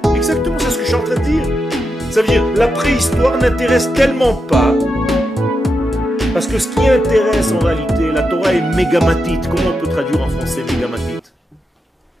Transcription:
<<
  \new Staff \with { instrumentName = "Analog polysynth" } { \time 4/4 \key e \mixolydian \tempo 4 = 107 gis'8 b'4 a'8 gis'4. r8 | b'8 d''4 e''8 e''4. r8 | a'8 cis''4 b'8 a'4. r8 | a'8 cis''4 e''8 e''4 fis''4 |
e''8. cis''8. b'2 r8 | }
  \new Staff \with { instrumentName = "Analog synth pad" } { \time 4/4 \key e \mixolydian <e e' gis' b'>1~ | <e e' gis' b'>1 | <a b cis'>1~ | <a b cis'>1 |
<e e' b' gis''>1 | }
  \new Staff \with { instrumentName = "FM electric piano" } { \time 4/4 \key e \mixolydian <b e' gis'>1 | <b e' gis'>2~ <b e' gis'>8 <b e' gis'>4. | <b cis' a'>1 | <b cis' a'>1 |
<b e' gis'>1 | }
  \new Staff \with { instrumentName = "Analog synth bass" } { \clef bass \time 4/4 \key e \mixolydian e,,16 r16 e,,16 e,,16 e,,16 r16 e,16 r8 e,,16 e,,16 r16 e,,16 r16 e,,16 r16 | e,,16 r16 e,,16 r16 e,,16 e,16 e,,16 r16 e,,16 r16 e,,16 r16 e,,16 r16 e,,16 r16 | a,,16 r16 a,,16 a,,16 a,,16 r16 a,16 r8 a,,16 a,,16 r16 a,,16 r16 a,,16 r16 | a,,16 r16 a,,16 r16 a,,16 a,16 a,,16 r16 a,,16 r16 a,,16 r16 a,,16 r16 a,,16 r16 |
e,,16 r16 e,,16 e,,16 e,,16 r16 e,16 r8 e,,16 e,,16 r16 e,,16 r16 e,,16 r16 | }
  \new DrumStaff \with { instrumentName = "Drums" } \drummode { \time 4/4 <hh bd>8 hh8 <hh sn>8 hh8 <hh bd>8 hh8 <hc hh sn>8 hho8 | <hh bd>8 hh8 <hh sn>8 <hh bd>8 <hh bd>8 hh8 <hc hh sn>8 hho8 | <hh bd>8 hh8 <hh sn>8 hh8 <hh bd>8 hh8 <hc hh sn>8 hho8 | <hh bd>8 hh8 <hh sn>8 <hh bd>8 <hh bd>8 hh8 <hc hh sn>8 hho8 |
<hh bd>8 hh8 <hh sn>8 hh8 <hh bd>8 hh8 <hc hh sn>8 hho8 | }
>>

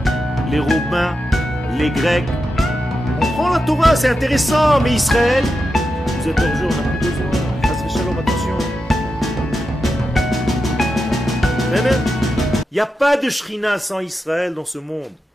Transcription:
<<
  \new Staff \with { instrumentName = "Electric slide guitar" } { \time 4/4 \key b \mixolydian \tempo 4 = 95 fis''4 gis''4 fis''4. r8 | fis''4 a''2 r4 | gis''4 a''4 gis''4. r8 | a''4 b''4 a''4. r8 |
fis''4 gis''4 fis''2 | }
  \new Staff \with { instrumentName = "Felt piano" } { \time 4/4 \key b \mixolydian dis''4 cis''4 b'8 a'4 dis''8 | dis''4 cis''4 b'8 a'4 dis''8 | cis''4 b'4 a'8 gis'4 cis''8 | cis''4 b'4 a'8 a'4 cis''8 |
dis''4 cis''4 b'8 a'4 dis''8 | }
  \new Staff \with { instrumentName = "String section" } { \time 4/4 \key b \mixolydian << { <dis a'>1~ | <dis a'>1 | <fis fis'>1 | <cis a'>1 |
<dis a'>1 | } \\ { b1~ | b1 | a1~ | a1 |
b1 | } >> }
  \new Staff \with { instrumentName = "Clean electric guitar" } { \time 4/4 \key b \mixolydian b,4 a8 dis'8 a8 dis'8 fis'8 a8 | b,4 a8 dis'8 a8 dis'8 fis'8 a8 | fis,4 a8 cis'8 a8 cis'8 gis'8 a8 | a,4 a8 cis'8 a8 cis'4 a8 |
b,4 a8 dis'8 a8 dis'8 fis'8 a8 | }
  \new Staff \with { instrumentName = "Fingered electric bass" } { \clef bass \time 4/4 \key b \mixolydian b,,4 a,8 b,,8 b,,4 b,,8 fis,,8 | b,,4 a,8 b,,8 b,,4 b,,8 eis,,8 | fis,,4 e,8 fis,,8 fis,,4 fis,,8 b,,8 | a,,4 fis,8 a,,8 a,,4 a,,8 e,,8 |
b,,4 a,8 b,,8 b,,4 b,,8 fis,,8 | }
  \new DrumStaff \with { instrumentName = "Drums" } \drummode { \time 4/4 <bd sn tomfh>8 <tomfh toml>16 tomfh16 <sn tomfh>4 <bd sn tomfh>8. tomfh16 sn16 tomfh16 tomfh16 toml16 | <bd sn tomfh>8 toml16 tomfh16 <sn tomfh>4 <bd sn tomfh>8. tomfh16 sn16 tomfh16 <tomfh toml>16 toml16 | <cymc bd sn tomfh>8 <sn tomfh toml>16 tomfh16 <sn tomfh>8 sn8 <bd sn tomfh>8 sn16 tomfh16 sn16 tomfh16 <sn tomfh>16 toml16 | <bd sn tomfh>8 <sn tomfh toml>16 tomfh16 <sn tomfh>8 sn8 <bd sn tomfh>8 sn16 tomfh16 sn16 tomfh16 <sn tomfh>16 toml16 |
<bd sn tomfh>16 sn16 <sn tomfh toml>16 <sn tomfh>16 <sn tomfh>16 sn16 sn16 sn16 <bd sn tomfh>16 sn16 sn16 <sn tomfh>16 sn16 <sn tomfh>16 <sn tomfh>16 <sn toml>16 | }
>>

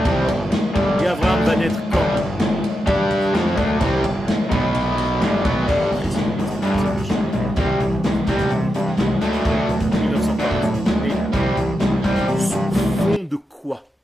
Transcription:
<<
  \new Staff \with { instrumentName = "Distorted electric guitar" } { \clef bass \time 4/4 \key g \major \tempo 4 = 128 <c g c'>8 <g, d>8 r8 <g, d g>8 r8 <d a d'>8 <g, d>8 r8 | <g, d g>8 <g, d>8 <g, d>8 r8 <g d' g'>4 <f c' f'>8 <d a d'>8 | <c g c'>8 <g, d>8 r8 <b, fis b>4. <g, d g>8 <b, fis b>8 | <g, d g>8 <g, d>8 <g, d>8 <g, d>8 <g, d g>8 <g, d>8 <g, d>8 <g, d>8 |
<c e g>8 <c e>8 <c e>8 <c e g>8 <c e>8 <c e>8 <c e>8 <d a d'>8 | <d a d'>8 <d a>8 <d a>8 <d a>8 <d a d'>8 <d a>8 <d a>8 <d a>8 | <c e g>8 <c e>8 <c e>8 <c e g>8 <c e>8 <c e>8 <c e>8 <c e>8 | }
  \new Staff \with { instrumentName = "Overdriven electric guitar" } { \clef bass \time 4/4 \key g \major <c g c'>8 <g, d>8 r8 <g, d g>8 r8 <d a d'>8 <g, d>8 r8 | <g, d g>8 <g, d>8 <g, d>8 r8 <g d' g'>4 <f c' f'>8 <d a d'>8 | <c g c'>8 <g, d>8 r8 <b, fis b>4. <g, d g>8 <b, fis b>8 | <g, d g>8 <g, d>8 <g, d>8 <g, d>8 <g, d g>8 <g, d>8 <g, d>8 <g, d>8 |
<c g c'>8 <c g>8 <c g>8 <c g c'>8 <c g>8 <c g>8 <c g>8 <d fis a>8 | <d fis a>8 <d fis>8 <d fis>8 <d fis>8 <d fis a>8 <d fis>8 <d fis>8 <d fis>8 | <c g c'>8 <c g>8 <c g>8 <c g c'>8 <c g>8 <c g>8 <c g>8 <c g>8 | }
  \new Staff \with { instrumentName = "Picked electric bass" } { \clef bass \time 4/4 \key g \major c,8 g,,8 r8 g,,8 r8 d,8 g,,8 r8 | g,,8 g,,8 g,,8 r8 g,4 f,8 d,8 | c,8 g,,8 r8 b,,4. g,,8 b,,8 | g,,8 g,,8 g,,8 g,,8 g,8 d,8 g,,8 b,,8 |
c,8 c,8 c,8 c,8 c8 g,8 c,8 d,8 | d,8 d,8 d,8 d,8 d8 a,8 d,8 d,8 | c,8 c,8 c,8 c,8 c8 g,8 c,8 a,,8 | }
  \new DrumStaff \with { instrumentName = "Drums" } \drummode { \time 4/4 <bd cymr>8 cymr8 <cymr sn>8 <bd cymr>8 cymr8 <bd cymr>8 <cymr sn>8 cymr8 | <bd cymr>8 cymr8 <cymr sn>8 cymr8 <bd cymr>8 cymr8 <cymr sn>8 <bd cymr>8 | <bd cymr>8 cymr8 <cymr sn>8 <bd cymr>8 cymr8 cymr8 <cymr sn>8 <bd cymr>8 | <cymc bd>8 hh16 <hh bd>16 <hh sn>8 hh16 hh16 hh16 bd16 hh16 hh16 <hh sn>8 hh8 |
<hh bd>8 hh8 <hh sn>8 <hh bd>16 <hh bd>16 hh8 hh16 sn16 <hh sn>8 hh16 hh16 | <hh bd>8 hh16 <hh bd>16 <hh sn>8 hh16 hh16 hh16 bd16 hh16 hh16 <hh sn>8 hh8 | <hh bd>8 hh8 <hh sn>8 <hh bd>16 <hh bd>16 hh8 hh8 <hh sn>8 sn16 sn16 | }
>>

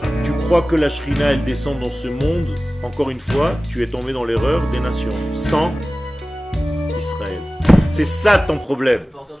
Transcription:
<<
  \new Staff \with { instrumentName = "Grand piano" } { \time 12/8 \key b \mixolydian \tempo 4. = 55 <dis' a' cis''>1. | <dis' a' cis''>1. | }
  \new Staff \with { instrumentName = "Tonewheel organ" } { \time 12/8 \key b \mixolydian <dis a cis' d'>8 <ais' b'>8 fis'8 d'8 b2 r2 | <dis a cis'>4. <dis a cis'>8 <ais' b'>8 fis'8 d'8 <ais' b'>8 fis'8 d'8 <ais' b'>8 fis'8 | }
  \new Staff \with { instrumentName = "Clean electric guitar" } { \clef bass \time 12/8 \key b \mixolydian <b, fis a dis'>8 r4 <b, fis a dis'>8 r2 r8 <b, fis a dis'>8 r4 | r4. <b, fis a dis'>8 r2 r8 <b, fis a dis'>8 r4 | }
  \new Staff \with { instrumentName = "Fingered electric bass" } { \clef bass \time 12/8 \key b \mixolydian b,,4. a,,4. fis,,4. a,,4. | b,,4. cis,4. dis,4. e,4. | }
  \new DrumStaff \with { instrumentName = "Drums" } \drummode { \time 12/8 <bd cymr>8 cymr8 cymr8 <cymr sn>8 cymr8 cymr8 <bd cymr>8 cymr8 cymr8 <cymr sn>8 cymr8 cymr8 | <bd cymr>8 cymr8 <cymr sn>8 <cymr sn>8 cymr8 cymr8 <bd cymr>8 cymr8 cymr8 <cymr sn>8 cymr8 <bd cymr>8 | }
>>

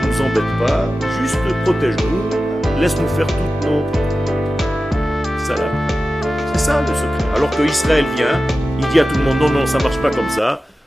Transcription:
<<
  \new Staff \with { instrumentName = "Trumpet" } { \time 4/4 \key c \major \tempo 4 = 92 a'8 g'8 r8 a'4. r4 | r2. e'8 a'8 | g'8 a'4 f'4. f'8 a'8~ | a'8 a'8 r8 g'4. e'8 a'8 | }
  \new Staff \with { instrumentName = "Upright piano" } { \time 4/4 \key c \major <a c' e' a'>8 <a c' e' c''>8 <a c' e' g'>8 <a c' e' c''>8 <a c' e' c''>8 <a c' e' g'>8 <a c' e' a'>8 <a c' e' a'>8 | <b d' e' g'>8 <b d' e' a'>8 <b d' e' g'>8 <b d' e' g'>8 <b d' e' a'>8 <b d' e' g'>8 <b d' e' a'>8 <a d' f' a'>8~ | <a d' f' a'>8 <a d' f' a'>8 <a d' f' g'>8 <a d' f' a'>8 <a d' f' a'>8 <a d' f' c''>8 <a d' f' a'>8 <a d' f' g'>8 | <a c' e' g'>8 <a c' e' a'>8 <a c' e' a'>8 <a c' e' g'>8 <a c' e' g'>8 <a c' e' g'>8 <a c' e' a'>8 <a c' e' a'>8 | }
  \new Staff \with { instrumentName = "Upright piano" } { \clef bass \time 4/4 \key c \major a,4. r2 r8 | g,4. r2 d8~ | d4 r2. | c4. r2 r8 | }
  \new Staff \with { instrumentName = "Picked electric bass" } { \clef bass \time 4/4 \key c \major a,,8. a,,4~ a,,16 a,,2 | g,,8. g,,4~ g,,16 g,,4. d,8~ | d,8. d,4~ d,16 d,2 | c,8. c,4~ c,16 c,2 | }
  \new DrumStaff \with { instrumentName = "Drums" } \drummode { \time 4/4 <hh bd>8 hh8 <hh bd sn>8 hh8 <hh bd>16 hh16 hh8 <hh bd sn>8 hh8 | <hh bd>8 hh8 <hh bd sn>8 hh8 <hh bd>16 hh16 hh8 <hh bd sn>8 <hh bd>8 | hh8 hh8 <hh bd sn>8 hh16 sn16 <hh bd>16 hh16 hh8 <hh bd sn>16 sn16 <hh sn>16 sn16 | <hh bd>8 hh8 <hh bd sn>8 hh8 <hh bd>16 hh16 hh8 <hh bd sn>8 hh8 | }
>>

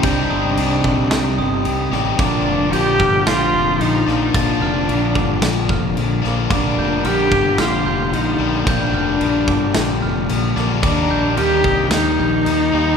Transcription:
<<
  \new Staff \with { instrumentName = "Glockenspiel" } { \time 4/4 \key g \minor \tempo 4 = 111 g'''8 ees'''4 c'''4 ees'''4 d'''8 | d'''8 a'''8 g'''8 f'''8 a'''8 a'''4 r8 | a'''8 f'''4 d'''4 f'''4 d'''8 | d'''8 g'''8 f'''8 d'''8 f'''8 g'''4 r8 |
g'''8 f'''4 d'''4 f'''4 d'''8 | d'''8 g'''8 f'''8 ees'''8 g'''8 g'''4 r8 | }
  \new Staff \with { instrumentName = "Cello" } { \time 4/4 \key g \minor d'2. r4 | d'4 g'4 f'4 ees'4 | d'2. r4 | d'4 g'4 f'4 ees'4 |
d'2. r4 | d'4 g'4 ees'2 | }
  \new Staff \with { instrumentName = "Clean electric guitar" } { \time 4/4 \key g \minor <c c' g'>8 c'4. g'8 c'8 g'8 d''8 | bes,8 f4 f'4 f4 f'8 | bes,8 f4 f'8 d'8 f8 d'8 f'8 | r1 |
r1 | r1 | }
  \new Staff \with { instrumentName = "Overdriven electric guitar" } { \clef bass \time 4/4 \key g \minor <c g c' ees' g'>2.~ <c g c' ees' g'>8 <c g c' ees' g'>8 | <bes, d f bes d'>2.~ <bes, d f bes d'>8 <bes, d f bes d'>8 | <bes, d f bes d'>2.~ <bes, d f bes d'>8 <bes, d f bes d'>8 | <bes, d g bes d'>2.~ <bes, d g bes d'>8 <bes, d g bes d'>8 |
<bes, d g bes d'>2.~ <bes, d g bes d'>8 <bes, d g bes d'>8 | <ees g bes ees'>2.~ <ees g bes ees'>8 <ees g bes ees'>8 | }
  \new Staff \with { instrumentName = "Fingered electric bass" } { \clef bass \time 4/4 \key g \minor c,8 g,,8 c,8 bes,,8 c,8 g,,8 c,8 a,,8 | bes,,8 f,,8 bes,,8 g,,8 bes,,8 f,,8 bes,,8 bes,,8 | bes,,8 f,,8 bes,,8 g,,8 bes,,8 f,,8 bes,,8 bes,,8 | bes,,8 f,,8 bes,,8 g,,8 bes,,8 f,,8 bes,,8 bes,,8 |
bes,,8 f,,8 bes,,8 g,,8 bes,,8 f,,8 bes,,8 bes,,8 | ees,8 bes,,8 ees,8 c,8 ees,8 bes,,8 ees,8 ees,8 | }
  \new DrumStaff \with { instrumentName = "Drums" } \drummode { \time 4/4 <cymc bd>4 cymc8 bd8 <cymc sn>4 cymc8 sn8 | <cymc bd>4 cymc8 bd8 <cymc sn>4 cymc8 sn8 | <cymc bd>4 cymc8 bd8 <cymc sn>8 bd8 cymc8 sn8 | <cymc bd>4 cymc8 bd8 <cymc sn>4 cymc4 |
<cymc bd>4 cymc8 bd8 <cymc sn>4 cymc8 sn8 | <cymc bd>4 cymc8 bd8 <cymc sn>4 cymc4 | }
>>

